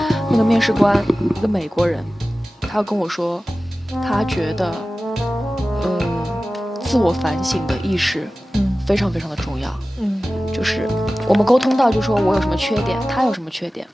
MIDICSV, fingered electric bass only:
0, 0, Header, 1, 2, 480
1, 0, Start_track
1, 0, Key_signature, -5, "minor"
1, 0, Tempo, 845070
1, 57, Time_signature, 4, 2, 24, 8
1, 7582, End_track
2, 0, Start_track
2, 0, Title_t, "Fingered electric bass"
2, 0, Program_c, 0, 33
2, 58, Note_on_c, 0, 32, 104
2, 381, Note_off_c, 0, 32, 0
2, 431, Note_on_c, 0, 32, 81
2, 521, Note_off_c, 0, 32, 0
2, 535, Note_on_c, 0, 34, 84
2, 652, Note_off_c, 0, 34, 0
2, 672, Note_on_c, 0, 32, 86
2, 762, Note_off_c, 0, 32, 0
2, 773, Note_on_c, 0, 30, 92
2, 891, Note_off_c, 0, 30, 0
2, 1014, Note_on_c, 0, 32, 99
2, 1222, Note_off_c, 0, 32, 0
2, 1254, Note_on_c, 0, 34, 88
2, 1371, Note_off_c, 0, 34, 0
2, 1976, Note_on_c, 0, 29, 103
2, 2299, Note_off_c, 0, 29, 0
2, 2347, Note_on_c, 0, 33, 96
2, 2438, Note_off_c, 0, 33, 0
2, 2452, Note_on_c, 0, 33, 86
2, 2660, Note_off_c, 0, 33, 0
2, 2933, Note_on_c, 0, 34, 87
2, 3141, Note_off_c, 0, 34, 0
2, 3172, Note_on_c, 0, 36, 89
2, 3289, Note_off_c, 0, 36, 0
2, 3412, Note_on_c, 0, 34, 87
2, 3620, Note_off_c, 0, 34, 0
2, 3892, Note_on_c, 0, 29, 111
2, 4216, Note_off_c, 0, 29, 0
2, 4267, Note_on_c, 0, 32, 88
2, 4358, Note_off_c, 0, 32, 0
2, 4370, Note_on_c, 0, 29, 92
2, 4578, Note_off_c, 0, 29, 0
2, 4853, Note_on_c, 0, 36, 91
2, 5060, Note_off_c, 0, 36, 0
2, 5095, Note_on_c, 0, 34, 97
2, 5211, Note_off_c, 0, 34, 0
2, 5331, Note_on_c, 0, 36, 84
2, 5656, Note_off_c, 0, 36, 0
2, 5812, Note_on_c, 0, 29, 116
2, 6137, Note_off_c, 0, 29, 0
2, 6187, Note_on_c, 0, 33, 102
2, 6278, Note_off_c, 0, 33, 0
2, 6292, Note_on_c, 0, 33, 92
2, 6500, Note_off_c, 0, 33, 0
2, 6771, Note_on_c, 0, 34, 94
2, 6980, Note_off_c, 0, 34, 0
2, 7015, Note_on_c, 0, 36, 98
2, 7131, Note_off_c, 0, 36, 0
2, 7254, Note_on_c, 0, 34, 83
2, 7461, Note_off_c, 0, 34, 0
2, 7582, End_track
0, 0, End_of_file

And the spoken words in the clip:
那个面试官一个美国人，他跟我说，他觉得，嗯，自我反省的意识嗯非常非常的重要。嗯就是我们沟通到，就说我有什么缺点，他有什么缺点。